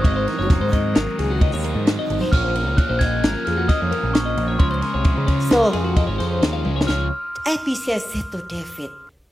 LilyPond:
<<
  \new Staff \with { instrumentName = "Glockenspiel" } { \time 5/4 \key bes \minor \tempo 4 = 132 des'''2. r2 | f'''4 ges'''8 aes'''4 f'''8 ees'''4 des'''4 | c'''1 r4 | f'''8 r1 r8 | }
  \new Staff \with { instrumentName = "Clean electric guitar" } { \time 5/4 \key bes \minor ees''16 c''16 bes'16 des''8 c''16 ees''8 bes'8 aes'16 ges'16 ees''16 des''16 bes'8 r16 ees''8 c''16 | des''16 c''16 bes'16 des''8 c''16 ees''8 bes'8 aes'16 ges'16 ees''16 des''16 bes'8 r16 ees''8 des''16 | des''16 c''16 bes'16 des''8 c''16 des''8 bes'8 aes'16 ges'16 ees''16 des''16 c''8 r16 f''8 des''16 | des''8 r1 r8 | }
  \new Staff \with { instrumentName = "Overdriven electric guitar" } { \clef bass \time 5/4 \key bes \minor <aes, ees ges c' ees'>8 <ges c' ees'>8 <ees ges c' ees'>8 <aes, ees ges c' ees'>8 <ees ges c' ees'>8 <aes, ees ges c' ees'>8 <ees ges c' ees'>8 <ges c' ees'>8 <aes, ees ges c' ees'>8 <ges c' ees'>8 | <bes, f bes des'>8 <f bes des'>8 <bes, f bes des'>8 <bes, f bes des'>8 <bes, f bes des'>8 <bes, f bes des'>8 <bes, f bes des'>8 <f bes des'>8 <bes, f bes des'>8 <f bes des'>8 | <des f aes des'>8 <f aes des'>8 <des f aes des'>8 <des f aes des'>8 <des f aes des'>8 <des f aes des'>8 <des f aes des'>8 <f aes des'>8 <des f aes des'>8 <f aes des'>8 | <des f aes des'>8 r1 r8 | }
  \new Staff \with { instrumentName = "Picked electric bass" } { \clef bass \time 5/4 \key bes \minor aes,,8 r16 ges,,8 aes,8. aes,,16 r16 des,8. ees,8 aes,8 r16 aes,,16 r16 | bes,,8. des,16 r16 bes,,8. aes,,16 r16 f,8 r16 f,16 r16 bes,,8. bes,,8 | des,8 r16 c,8 des8. des,16 r16 f,8. aes,,16 f,8 ees,8 des,8 | des,8 r1 r8 | }
  \new DrumStaff \with { instrumentName = "Drums" } \drummode { \time 5/4 <bd cymr>8 <cymr sn>8 <bd cymr sn>8 <bd cymr>8 <cymr sn>8 <cymr sn>8 <bd cymr>8 cymr8 <cymr sn>8 cymr8 | <cymc bd>8 cymr8 <bd cymr>8 <bd cymr sn>8 <cymr sn>8 <cymr sn>8 <bd cymr sn>8 cymr8 <cymr sn>8 cymr8 | <bd cymr>8 <cymr sn>8 <bd cymr>8 <bd cymr>8 <cymr sn>8 cymr8 <bd cymr>8 <cymr sn>8 \tuplet 3/2 { <cymr sn>16 r16 r16 tommh16 r16 sn16 } | <cymc sn>4 r4 r4 r4 r4 | }
>>